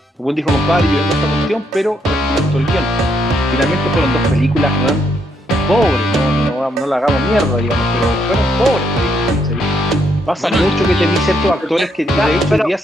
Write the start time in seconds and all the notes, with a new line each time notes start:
0.48 G1 G2 D3 G3, kick, open hi-hat, cowbell
0.79 G2 G3 D4 G4, kick
1.11 D2 D3 A3 D4, snare, open hi-hat, cowbell
1.41 muted overdriven electric guitar stroke, muted distorted electric guitar stroke, cowbell
1.73 open hi-hat, cowbell
2.05 C#2 C#3 G#3 C#4, kick
2.36 G1 G2 D3, snare, open hi-hat, cowbell
2.68 A#1 A#2 F3 A#3, kick
2.99 kick, open hi-hat, cowbell
3.30 C2 C3 G3 C4, kick
3.61 G1 G2 D3 G3, snare, open hi-hat, cowbell
3.93 A#1 A#2 F3 A#3, kick, cowbell
4.24 G1 G2 D3, kick, open hi-hat, cowbell
4.57 G1 G2 D3 G3
4.88 G1 G2 D3, snare, open hi-hat, cowbell
5.50 G1 G2 D3 G3, kick, open hi-hat, cowbell
5.82 G2 G3 D4 G4, kick
6.13 D2 D3 A3 D4, snare, open hi-hat, cowbell
6.45 muted distorted electric guitar stroke, muted overdriven electric guitar stroke, cowbell
6.77 open hi-hat, cowbell
7.08 C#2 C#3 G#3 C#4, kick
7.39 G1 G2 D3, snare, open hi-hat, cowbell
7.70 A#1 A#2 F3 A#3, kick
8.03 kick, open hi-hat, cowbell
8.33 C2 C3 G3 C4, kick
8.65 G1 G2 D3 G3, snare, open hi-hat, cowbell
8.96 A#1 A#2 F3 A#3, kick, cowbell
9.28 G1 G2 D3, kick, open hi-hat, cowbell
9.60 G1 G2 D3 G3
9.91 G1 G2 D3, snare, open hi-hat, cowbell
10.52 G1 G2 D3 G3, kick, open hi-hat, cowbell
10.83 G2 G3 D4 G4, kick
11.15 D2 D3 A3 D4, snare, open hi-hat, cowbell
11.47 muted distorted electric guitar stroke, muted overdriven electric guitar stroke, cowbell
11.78 open hi-hat, cowbell
12.08 C#2 C#3 G#3 C#4, kick
12.41 G1 G2 D3, snare, open hi-hat, cowbell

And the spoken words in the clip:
Weón dijo, compadre, yo vengo a esta cuestión, pero reescribieron todo el guion. Finalmente fueron dos películas, weón, pobres, no, no, no, no la hagamos mierda, digamos, pero fueron pobres películas, ¿cachai? Pasa Bueno, mucho que tenéis ciertos actores que, y de hecho, pero- hoy día se